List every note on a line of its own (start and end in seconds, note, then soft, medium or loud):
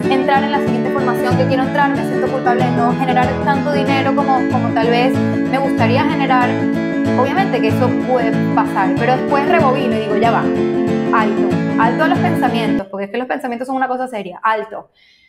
0.02 0.22 D3 medium
0.02 0.23 A3 medium
0.02 0.22 D4 medium
0.02 0.21 F#4 medium
0.22 0.34 A3 medium
0.22 0.35 D4 medium
0.22 0.35 F#4 medium
0.34 0.54 D3 medium
0.34 0.54 A3 medium
0.34 0.54 D4 medium
0.34 0.52 F#4 medium
0.54 0.66 A3 soft
0.54 0.67 D4 medium
0.54 0.67 F#4 medium
0.67 0.86 D3 medium
0.67 0.86 A3 medium
0.67 0.85 D4 medium
0.67 0.84 F#4 medium
0.85 0.98 A3 medium
0.85 0.99 D4 soft
0.85 0.99 F#4 medium
0.98 1.18 D3 medium
0.98 1.18 A3 medium
0.98 1.18 D4 medium
0.98 1.16 F#4 medium
1.17 1.30 A3 soft
1.17 1.31 D4 medium
1.17 1.31 F#4 medium
1.30 1.50 A2 medium
1.30 1.50 E3 medium
1.30 1.50 A3 loud
1.30 1.50 C#4 loud
1.30 1.48 E4 loud
1.49 1.63 A3 medium
1.49 1.63 C#4 medium
1.49 1.63 E4 medium
1.62 1.82 E3 medium
1.62 1.82 A3 medium
1.62 1.82 C#4 medium
1.62 1.80 E4 medium
1.81 1.94 A3 soft
1.81 1.96 C#4 medium
1.81 1.95 E4 medium
1.95 2.14 D3 medium
1.95 2.14 A3 medium
1.95 2.14 D4 medium
1.95 2.12 F#4 loud
2.13 2.26 A3 medium
2.13 2.27 D4 medium
2.13 2.27 F#4 medium
2.26 2.46 D3 medium
2.26 2.46 A3 medium
2.26 2.46 D4 medium
2.26 2.44 F#4 medium
2.45 2.60 A3 soft
2.45 2.59 D4 medium
2.45 2.59 F#4 medium
2.59 2.78 E2 medium
2.59 2.78 B2 medium
2.59 2.78 E3 medium
2.59 2.78 G#3 medium
2.59 2.77 B3 medium
2.59 2.76 G#4 loud
2.77 2.88 E3 medium
2.77 2.90 G#3 medium
2.77 2.91 B3 medium
2.77 2.91 G#4 medium
2.90 3.09 E3 medium
2.90 3.10 G#3 medium
2.90 3.09 B3 medium
2.90 3.07 G#4 medium
3.09 3.22 E3 soft
3.09 3.22 G#3 soft
3.09 3.23 B3 soft
3.09 3.22 G#4 medium
3.22 3.42 E2 medium
3.22 3.42 B2 medium
3.22 3.42 E3 medium
3.22 3.42 G#3 loud
3.22 3.41 B3 loud
3.22 3.40 G#4 medium
3.41 3.52 E3 medium
3.41 3.54 G#3 soft
3.41 3.55 B3 medium
3.41 3.55 G#4 medium
3.54 3.73 E3 medium
3.54 3.74 G#3 medium
3.54 3.73 B3 medium
3.54 3.71 G#4 medium
3.73 3.85 E3 soft
3.73 3.87 G#3 medium
3.73 3.87 B3 medium
3.73 3.86 G#4 medium
3.86 4.05 A2 medium
3.86 4.06 E3 medium
3.86 4.06 A3 loud
3.86 4.04 C#4 medium
3.86 4.03 E4 loud
4.04 4.18 A3 medium
4.04 4.19 C#4 medium
4.04 4.18 E4 medium
4.18 4.37 E3 medium
4.18 4.38 A3 medium
4.18 4.38 C#4 medium
4.18 4.36 E4 medium
4.37 4.50 A3 soft
4.37 4.51 C#4 medium
4.37 4.50 E4 medium
4.50 4.69 A2 medium
4.50 4.70 E3 medium
4.50 4.70 A3 medium
4.50 4.70 C#4 medium
4.50 4.68 E4 medium
4.69 4.82 A3 soft
4.69 4.83 C#4 medium
4.69 4.82 E4 medium
4.82 5.01 E3 medium
4.82 5.02 A3 medium
4.82 5.02 C#4 medium
4.82 5.00 E4 medium
5.01 5.14 A3 medium
5.01 5.14 C#4 medium
5.01 5.14 E4 medium
5.14 5.33 A2 medium
5.14 5.33 E3 medium
5.14 5.34 A3 loud
5.14 5.34 C#4 loud
5.14 5.32 E4 medium
5.33 5.45 A3 soft
5.33 5.46 C#4 soft
5.33 5.46 E4 medium
5.45 5.65 E3 medium
5.45 5.66 A3 medium
5.45 5.65 C#4 medium
5.45 5.63 E4 medium
5.64 5.78 A3 soft
5.64 5.78 C#4 medium
5.64 5.78 E4 medium
5.78 5.97 A2 medium
5.78 5.97 E3 medium
5.78 5.98 A3 medium
5.78 5.98 C#4 medium
5.78 5.96 E4 medium
5.97 6.09 A3 soft
5.97 6.10 C#4 medium
5.97 6.10 E4 medium
6.09 6.29 E3 medium
6.09 6.29 A3 medium
6.09 6.28 C#4 medium
6.09 6.27 E4 medium
6.28 6.41 A3 soft
6.28 6.41 C#4 medium
6.28 6.42 E4 medium
6.41 6.61 A2 loud
6.41 6.61 E3 medium
6.41 6.61 A3 medium
6.41 6.60 C#4 medium
6.41 6.58 E4 loud
6.59 6.73 A3 soft
6.59 6.74 C#4 medium
6.59 6.73 E4 medium
6.73 6.92 E3 medium
6.73 6.93 A3 medium
6.73 6.92 C#4 medium
6.73 6.91 E4 medium
6.92 7.05 A3 soft
6.92 7.05 C#4 medium
6.92 7.06 E4 medium
7.05 7.24 A2 medium
7.05 7.24 E3 medium
7.05 7.25 A3 medium
7.05 7.24 C#4 medium
7.05 7.22 E4 medium
7.23 7.37 A3 soft
7.23 7.38 C#4 medium
7.23 7.37 E4 medium
7.37 7.56 E3 medium
7.37 7.57 A3 medium
7.37 7.56 C#4 medium
7.37 7.54 E4 medium
7.55 7.69 A3 soft
7.55 7.70 C#4 medium
7.55 7.69 E4 medium
7.69 7.88 A2 medium
7.69 7.89 E3 medium
7.69 7.89 A3 loud
7.69 7.88 C#4 loud
7.69 7.86 E4 loud
7.87 8.00 A3 medium
7.87 8.01 C#4 medium
7.87 8.01 E4 medium
8.00 8.20 E3 medium
8.00 8.20 A3 medium
8.00 8.20 C#4 medium
8.00 8.17 E4 medium
8.19 8.32 A3 soft
8.19 8.33 C#4 soft
8.19 8.32 E4 medium
8.32 8.52 A2 medium
8.32 8.52 E3 medium
8.32 8.52 A3 medium
8.32 8.52 C#4 medium
8.32 8.50 E4 medium
8.51 8.65 A3 medium
8.51 8.66 C#4 medium
8.51 8.65 E4 medium
8.65 8.84 E3 medium
8.65 8.85 A3 medium
8.65 8.84 C#4 medium
8.65 8.82 E4 medium
8.83 8.96 A3 soft
8.83 8.97 C#4 medium
8.83 8.97 E4 medium
8.97 9.16 D3 medium
8.97 9.16 A3 medium
8.97 9.16 D4 medium
8.97 9.14 F#4 medium
9.15 9.28 A3 soft
9.15 9.29 D4 medium
9.15 9.28 F#4 medium
9.28 9.47 D3 medium
9.28 9.48 A3 medium
9.28 9.47 D4 medium
9.28 9.46 F#4 medium
9.47 9.59 A3 soft
9.47 9.60 D4 soft
9.47 9.60 F#4 medium
9.59 9.79 D3 medium
9.59 9.79 A3 medium
9.59 9.79 D4 medium
9.59 9.78 F#4 loud
9.79 9.91 A3 soft
9.79 9.92 D4 medium
9.79 9.92 F#4 medium
9.91 10.11 D3 medium
9.91 10.11 A3 medium
9.91 10.11 D4 medium
9.91 10.09 F#4 medium
10.10 10.23 A3 soft
10.10 10.25 D4 medium
10.10 10.24 F#4 medium
10.23 10.43 D3 medium
10.23 10.43 A3 medium
10.23 10.43 C4 medium
10.23 10.41 F4 loud
10.42 10.55 A3 medium
10.42 10.56 C4 medium
10.42 10.56 F4 medium
10.55 10.74 D3 medium
10.55 10.75 A3 medium
10.55 10.75 C4 medium
10.55 10.73 F4 medium
10.74 10.86 A3 soft
10.74 10.88 C4 soft
10.74 10.87 F4 medium
10.87 11.06 D3 medium
10.87 11.07 A3 medium
10.87 11.06 C4 loud
10.87 11.04 F4 medium
11.06 11.18 A3 medium
11.06 11.19 C4 medium
11.06 11.19 F4 medium
11.18 11.38 D3 medium
11.18 11.39 A3 medium
11.18 11.37 C4 medium
11.18 11.36 F4 medium
11.37 11.50 A3 soft
11.37 11.51 C4 medium
11.37 11.51 F4 medium
11.50 11.70 A2 medium
11.50 11.70 E3 medium
11.50 11.70 A3 loud
11.50 11.70 C#4 medium
11.50 11.68 E4 loud
11.69 11.82 A3 soft
11.69 11.83 C#4 medium
11.69 11.83 E4 medium
11.82 12.02 E3 medium
11.82 12.02 A3 medium
11.82 12.02 C#4 medium
11.82 12.00 E4 medium
12.01 12.14 A3 soft
12.01 12.15 C#4 medium
12.01 12.15 E4 medium
12.14 12.34 A2 medium
12.14 12.34 E3 medium
12.14 12.34 A3 medium
12.14 12.35 C#4 medium
12.14 12.33 E4 medium
12.34 12.47 A3 medium
12.34 12.48 C#4 medium
12.34 12.47 E4 medium
12.47 12.66 E3 medium
12.47 12.66 A3 medium
12.47 12.67 C#4 medium
12.47 12.64 E4 medium
12.66 12.79 A3 soft
12.66 12.79 C#4 medium
12.66 12.79 E4 medium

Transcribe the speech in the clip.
entrar en la siguiente formación que quiero entrar, me siento culpable de no generar tanto dinero como, como tal vez me gustaría generar. Obviamente que eso puede pasar, pero después rebobino y digo, ya va, alto, alto a los pensamientos, porque es que los pensamientos son una cosa seria, alto.